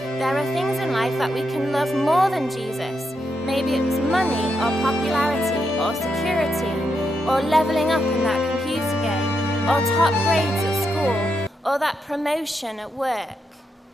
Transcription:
X:1
M:6/8
L:1/16
Q:3/8=43
K:F
V:1 name="Violin"
e6 z6 | c4 a2 g2 f e d2 | e3 c d2 c6 | d4 b2 a f g f e2 |]
V:2 name="Violin"
c6 d2 c2 e2 | C4 A2 G2 F E D2 | E3 C D2 C6 | D4 B2 A F G F E2 |]
V:3 name="Viola"
G12 | A,12 | G,6 A,2 A,2 C2 | B,6 G,6 |]
V:4 name="Cello" clef=bass
C,12 | F,,12 | E,,6 F,,6 | G,,12 |]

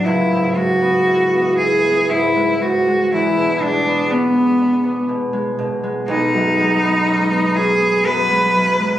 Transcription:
X:1
M:3/4
L:1/16
Q:1/4=60
K:Emix
V:1 name="Cello"
E2 F4 G2 E2 F2 | E2 D2 B,4 z4 | [K:Cblyd] ^D6 ^G2 =B4 |]
V:2 name="Harp" clef=bass
[C,,F,E] G,, G, B, E B, E B, G,, G, G,, G, | E,, B,, G, B, D B, D B, B,, G, B,, G, | [K:Cblyd] =B,,, ^F,, ^G, =B, ^C B, C B, F,, G, F,, G, |]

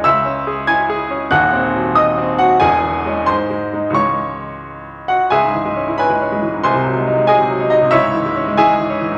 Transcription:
X:1
M:6/8
L:1/16
Q:3/8=92
K:C#m
V:1 name="Grand piano"
[ee']6 [gg']6 | [_g_g']6 [_e_e']2 z2 [_Gg]2 | [Gg]6 [^B^b]6 | [cc']8- [cc']2 [Ff]2 |
[Geg]6 [Bgb]6 | [^Bg^b]6 [Gdg]4 [Dd]2 | [Ece]6 [Geg]6 |]
V:2 name="Grand piano" clef=bass
C,,2 C2 G2 E2 G2 C2 | [_E,,,_E,,]2 =C2 _G,2 _E2 C2 G,2 | [E,,,E,,]2 E,2 [G,C]2 G,,2 G,2 [G,D]2 | [C,,E,G,C]12 |
C,, G,, E, G, C E C G, C G, E, G,, | ^B,,, ^B,, F, G, D G, F, B,, F, D F, B,, | C,, G,, E, G, C G, E, G,, E, C E, G,, |]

